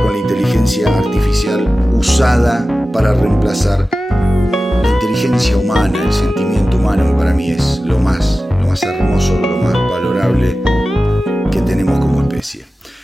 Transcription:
0.00 0.82 B4 loud
0.23 0.32 B2 soft
0.23 0.75 F#3 medium
0.23 0.75 B3 medium
0.23 0.32 D4 medium
0.23 0.76 B4 medium
0.31 0.79 D#4 medium
0.44 0.53 B2 loud
0.55 0.70 B1 loud
0.85 1.01 A1 loud
0.85 1.15 F#3 medium
0.85 1.16 B3 medium
0.85 1.16 D#4 medium
0.85 1.16 A#4 medium
0.85 1.06 A#4 medium
1.06 1.62 G#4 medium
1.16 1.41 G#1 loud
1.46 2.07 F#3 medium
1.46 2.06 B3 medium
1.46 2.07 C#4 medium
1.46 2.07 A#4 loud
1.66 1.75 G#1 medium
1.77 2.02 A#1 medium
2.07 2.48 C#2 loud
2.07 2.95 F3 medium
2.07 2.95 B3 medium
2.07 2.95 C#4 medium
2.07 2.95 G#4 loud
2.58 2.62 C#2 medium
2.69 2.84 C#2 loud
2.99 3.24 B1 loud
3.18 3.60 F3 medium
3.18 3.61 B3 medium
3.18 3.61 C#4 medium
3.18 3.24 D#4 medium
3.26 3.45 G#1 loud
3.26 3.64 F4 loud
3.60 3.85 F#1 loud
3.93 4.38 F#4 medium
4.10 4.20 G#1 medium
4.10 4.45 F#3 medium
4.10 4.45 A#3 medium
4.10 4.46 G#4 loud
4.10 4.45 F5 medium
4.22 4.46 F#1 loud
4.38 4.55 F4 medium
4.52 4.83 F#3 medium
4.52 4.83 A#3 medium
4.52 4.83 F4 medium
4.52 4.83 G#4 medium
4.52 4.84 C#5 loud
4.72 4.81 A#1 medium
4.83 4.98 B1 loud
4.83 5.75 B4 loud
5.13 5.21 B2 medium
5.13 5.65 F#3 medium
5.13 5.65 B3 medium
5.13 5.65 D#4 medium
5.13 5.66 B4 medium
5.33 5.42 B2 loud
5.44 5.60 B1 loud
5.74 5.90 A1 medium
5.74 6.05 F#3 medium
5.74 6.05 B3 medium
5.74 6.06 D#4 medium
5.74 6.06 A#4 medium
5.74 5.81 A#4 medium
5.95 6.52 G#4 medium
6.06 6.30 G#1 loud
6.36 6.96 F#3 medium
6.36 6.96 B3 medium
6.36 6.96 C#4 medium
6.36 6.97 A#4 medium
6.55 6.65 G#1 medium
6.67 6.91 A#1 medium
6.97 7.37 C#2 loud
6.97 7.84 F3 medium
6.97 7.84 B3 medium
6.97 7.85 C#4 medium
6.97 7.85 G#4 loud
7.47 7.52 C#2 soft
7.59 7.74 C#2 loud
7.89 8.14 B1 loud
8.09 8.19 B4 medium
8.20 8.35 G#1 medium
8.20 8.38 D#5 medium
8.39 8.68 C#5 medium
8.51 8.75 F#1 loud
8.83 9.45 F#4 medium
9.00 9.09 G#1 medium
9.00 9.35 F#3 medium
9.00 9.35 A#3 medium
9.00 9.35 G#4 loud
9.00 9.35 F5 medium
9.12 9.36 F#1 loud
9.42 9.73 F#3 medium
9.42 9.73 A#3 medium
9.42 9.73 F4 medium
9.42 9.73 G#4 medium
9.42 9.74 C#5 loud
9.62 9.71 A#1 medium
9.73 9.88 B1 loud
9.73 10.66 B4 loud
10.03 10.11 B2 soft
10.03 10.55 F#3 medium
10.03 10.55 B3 medium
10.03 10.55 D#4 medium
10.03 10.56 B4 medium
10.23 10.32 B2 loud
10.34 10.50 B1 medium
10.64 10.80 A1 loud
10.64 10.95 F#3 medium
10.64 10.95 B3 medium
10.64 10.95 D#4 medium
10.64 10.96 A#4 medium
10.64 10.84 A#4 medium
10.86 11.42 G#4 medium
10.95 11.20 G#1 loud
11.26 11.86 F#3 medium
11.26 11.86 B3 medium
11.26 11.86 C#4 medium
11.26 11.87 A#4 medium
11.45 11.54 G#1 medium
11.57 11.81 A#1 medium
11.87 12.27 C#2 loud
11.87 12.40 F3 medium
11.87 12.40 B3 medium
11.87 12.40 C#4 medium
11.87 12.40 G#4 medium

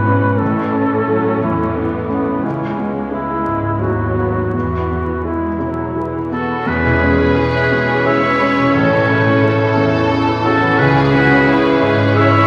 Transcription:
0.00 0.37 E2 soft
0.00 0.41 G#2 soft
0.00 0.43 B2 soft
0.00 0.39 E3 soft
0.00 0.07 C#4 soft
0.00 0.44 E4 soft
0.00 0.41 B4 medium
0.00 0.43 B4 soft
0.07 0.40 C#4 soft
0.07 0.41 C#4 soft
0.39 2.41 A1 soft
0.39 2.41 A2 soft
0.39 1.07 E3 soft
0.39 1.73 C#4 soft
0.39 1.43 A4 medium
0.73 1.28 C#4 soft
1.07 1.41 F#3 soft
1.07 1.38 E4 soft
1.07 1.38 A4 soft
1.40 1.96 E2 soft
1.40 2.42 E3 soft
1.40 1.76 E4 soft
1.75 2.10 B3 soft
1.75 2.06 E4 soft
1.75 2.07 A4 soft
2.09 2.44 A3 soft
2.09 2.45 B3 soft
2.09 2.44 C#4 soft
2.43 3.78 C#2 soft
2.43 3.82 C#2 soft
2.43 2.78 E3 soft
2.43 2.77 G#3 soft
2.43 3.15 C#4 soft
2.78 3.82 G#3 soft
2.78 3.33 B3 soft
3.11 3.43 E4 soft
3.11 3.84 E4 medium
3.11 3.43 G#4 soft
3.46 3.82 G#2 soft
3.82 4.54 D#2 soft
3.82 4.54 F#3 soft
3.82 4.52 B3 soft
3.82 4.14 E4 soft
3.82 4.53 F#4 soft
3.82 4.15 G#4 soft
4.17 4.53 B3 soft
4.53 6.63 E2 soft
4.53 6.43 E2 soft
4.53 5.17 E3 soft
4.53 5.17 B3 soft
4.53 5.26 F#4 soft
4.90 5.47 B3 soft
5.25 5.58 G#3 soft
5.25 5.57 E4 soft
5.25 6.32 E4 soft
5.25 5.57 G#4 soft
5.60 6.17 B2 soft
5.60 5.97 F#3 soft
5.96 6.32 E3 soft
5.96 6.28 E4 soft
5.96 6.28 G#4 soft
6.32 6.67 B3 soft
6.32 6.64 F#4 soft
6.32 6.69 A4 soft
6.66 7.24 E1 soft
6.66 8.70 E2 soft
6.66 8.77 E2 soft
6.66 7.24 E2 soft
6.66 6.83 C#3 soft
6.66 8.70 G#3 soft
6.66 10.75 C#4 soft
6.66 8.06 G#4 medium
6.66 8.05 B4 medium
6.84 8.57 B2 soft
6.84 7.02 E3 soft
7.01 7.19 G#3 soft
7.01 7.56 C#4 soft
7.01 8.22 E4 soft
7.18 7.36 E3 soft
7.18 8.05 G#4 soft
7.35 7.54 C#3 soft
7.35 7.67 E4 soft
7.35 8.02 G#4 soft
7.35 7.67 G#4 soft
7.35 7.88 C#5 soft
7.53 7.71 E3 soft
7.53 9.59 E5 soft
7.71 8.27 B2 soft
7.71 7.89 G#3 soft
7.71 8.77 G#5 soft
7.89 8.06 E3 soft
7.89 9.42 C#5 soft
8.05 8.23 C#3 soft
8.05 8.37 E4 soft
8.05 8.37 G#4 soft
8.05 8.77 G#4 soft
8.05 8.75 B4 soft
8.05 8.74 C#5 medium
8.05 8.73 E5 medium
8.23 8.40 E3 soft
8.23 9.07 E4 soft
8.40 8.57 G#3 soft
8.40 8.75 C#4 soft
8.40 10.44 C#4 soft
8.57 8.77 B2 soft
8.57 8.74 E3 soft
8.74 9.31 A1 medium
8.74 10.75 A1 soft
8.74 9.31 A2 soft
8.74 10.82 A2 soft
8.74 8.90 C#3 soft
8.74 12.47 E3 soft
8.74 10.11 A4 medium
8.74 9.08 A4 soft
8.74 10.08 C#5 medium
8.91 9.08 E3 soft
8.91 10.61 E3 soft
9.08 9.25 C#3 soft
9.08 9.63 C#4 soft
9.08 10.27 E4 soft
9.08 9.43 B4 medium
9.26 9.43 E3 soft
9.26 10.10 A4 soft
9.42 9.59 C#3 soft
9.42 9.73 E4 soft
9.42 9.73 A4 soft
9.42 10.79 A4 medium
9.42 9.92 C#5 soft
9.60 9.77 E3 soft
9.60 11.62 E5 soft
9.76 10.31 E2 soft
9.76 9.94 C#3 soft
9.76 10.82 A5 soft
9.94 10.11 E3 soft
9.94 11.45 C#5 soft
10.10 10.28 C#3 soft
10.10 10.41 E4 soft
10.10 10.41 A4 soft
10.10 10.82 A4 soft
10.27 10.45 E3 soft
10.27 11.11 E4 soft
10.44 10.62 C#3 soft
10.44 12.47 C#4 soft
10.44 10.79 C#4 soft
10.44 10.76 F#4 medium
10.44 10.80 A4 medium
10.62 10.79 E3 soft
10.62 10.82 E3 soft
10.78 11.35 C#2 medium
10.78 12.47 C#2 soft
10.78 10.94 C#3 medium
10.78 11.35 C#3 medium
10.78 12.47 C#3 medium
10.78 12.47 C#4 medium
10.78 12.47 C#4 soft
10.78 12.16 G#4 medium
10.78 11.12 G#4 medium
10.78 12.15 B4 medium
10.95 11.12 E3 soft
10.95 12.47 G#3 soft
11.13 11.30 C#3 soft
11.13 11.67 C#4 soft
11.13 12.32 E4 soft
11.13 11.47 F#4 medium
11.29 11.47 E3 soft
11.29 12.14 G#4 soft
11.46 11.63 C#3 soft
11.46 11.77 E4 soft
11.46 11.81 E4 medium
11.46 11.78 G#4 soft
11.46 11.97 C#5 soft
11.63 11.81 E3 soft
11.63 12.47 E5 soft
11.80 12.37 G#2 soft
11.80 11.99 C#3 soft
11.80 12.16 G#4 medium
11.80 12.47 G#5 soft
11.98 12.16 E3 soft
11.98 12.47 C#5 soft
12.15 12.33 C#3 medium
12.15 12.46 E4 soft
12.15 12.47 E4 medium
12.15 12.46 G#4 soft
12.15 12.47 G#4 soft
12.15 12.47 C#5 medium
12.15 12.47 E5 medium
12.32 12.47 E3 soft
12.32 12.47 E4 soft

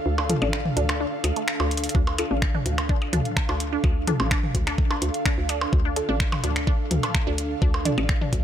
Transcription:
0.00 1.94 D4 medium
0.00 1.95 A4 medium
0.00 8.44 F5 medium
0.06 0.35 D2 loud
0.18 0.26 D4 medium
0.18 percussion blips medium
0.29 0.36 D4 medium
0.29 0.36 F4 medium
0.29 0.36 A4 medium
0.29 closed hi-hat medium
0.29 mid tom medium
0.42 0.70 A1 loud
0.42 0.47 D4 medium
0.42 percussion blips medium
0.53 finger snap medium
0.65 mid tom medium
0.77 1.06 D2 medium
0.77 0.86 D4 medium
0.77 closed hi-hat medium
0.89 finger snap medium
0.89 closed hi-hat soft
0.89 percussion blips medium
1.00 1.06 D4 medium
1.24 1.32 D2 medium
1.24 closed hi-hat medium
1.24 percussion blips medium
1.36 1.42 A3 medium
1.36 closed hi-hat soft
1.48 finger snap medium
1.60 1.89 D2 medium
1.60 1.68 D5 medium
1.60 percussion blips medium
1.71 closed hi-hat medium
1.77 closed hi-hat medium
1.84 closed hi-hat medium
1.89 closed hi-hat medium
1.95 2.24 D2 loud
1.95 2.01 D4 medium
1.95 8.44 D4 medium
1.95 kick loud
2.07 percussion blips medium
2.18 2.30 D4 medium
2.18 2.30 F4 medium
2.18 2.30 A4 medium
2.18 closed hi-hat medium
2.18 percussion blips medium
2.27 8.44 A4 medium
2.31 2.59 A1 loud
2.31 2.39 D4 medium
2.42 finger snap loud
2.42 kick loud
2.55 2.60 D4 medium
2.55 mid tom medium
2.66 2.95 D2 medium
2.66 closed hi-hat medium
2.78 finger snap medium
2.78 closed hi-hat soft
2.78 percussion blips medium
2.89 2.98 D4 medium
2.89 kick loud
3.02 percussion blips medium
3.13 3.21 D2 loud
3.13 3.19 D4 medium
3.13 closed hi-hat medium
3.13 mid tom medium
3.25 closed hi-hat soft
3.37 finger snap medium
3.37 kick loud
3.37 percussion blips medium
3.49 3.78 D2 medium
3.49 3.57 D4 medium
3.49 percussion blips medium
3.60 closed hi-hat medium
3.73 3.78 D4 medium
3.84 4.13 D2 medium
3.84 kick loud
3.84 percussion blips medium
4.07 4.16 D4 medium
4.07 4.14 D4 medium
4.07 4.14 F4 medium
4.07 4.14 A4 medium
4.07 closed hi-hat loud
4.07 mid tom medium
4.20 4.48 A1 medium
4.20 percussion blips medium
4.31 4.37 D4 medium
4.31 finger snap loud
4.31 kick loud
4.43 mid tom medium
4.55 4.84 D2 medium
4.55 kick medium
4.55 closed hi-hat medium
4.67 4.75 D4 medium
4.67 finger snap medium
4.67 closed hi-hat soft
4.67 percussion blips medium
4.78 kick loud
4.91 4.96 D4 medium
4.91 percussion blips medium
5.02 5.10 D2 loud
5.02 closed hi-hat medium
5.14 closed hi-hat soft
5.25 5.34 D4 medium
5.25 finger snap medium
5.25 kick loud
5.38 5.66 D2 medium
5.49 5.55 D4 medium
5.49 closed hi-hat loud
5.49 percussion blips medium
5.61 percussion blips medium
5.73 6.02 D2 loud
5.73 kick loud
5.85 5.93 D4 medium
5.96 6.07 D4 medium
5.96 6.07 F4 medium
5.96 6.07 A4 loud
5.96 closed hi-hat loud
6.09 6.37 A1 loud
6.09 6.14 D4 medium
6.20 finger snap medium
6.20 kick loud
6.32 mid tom medium
6.32 percussion blips medium
6.44 6.73 D2 medium
6.44 6.53 D4 medium
6.44 closed hi-hat medium
6.56 finger snap medium
6.56 closed hi-hat soft
6.67 6.73 D4 medium
6.67 kick loud
6.91 6.99 D2 medium
6.91 closed hi-hat medium
6.91 mid tom medium
7.03 7.11 D4 medium
7.03 closed hi-hat soft
7.03 percussion blips medium
7.14 finger snap medium
7.14 kick loud
7.14 percussion blips medium
7.27 7.56 D2 medium
7.27 7.32 D4 medium
7.38 closed hi-hat medium
7.62 7.91 D2 loud
7.62 7.71 D4 medium
7.62 kick loud
7.74 percussion blips medium
7.85 7.91 D4 medium
7.85 7.92 D4 medium
7.85 7.92 F4 medium
7.85 7.92 A4 medium
7.85 closed hi-hat medium
7.85 mid tom medium
7.98 8.26 A1 loud
7.98 percussion blips medium
8.09 finger snap medium
8.09 kick loud
8.21 8.29 D4 medium
8.21 mid tom medium
8.33 8.44 D2 medium
8.33 kick medium
8.33 closed hi-hat medium

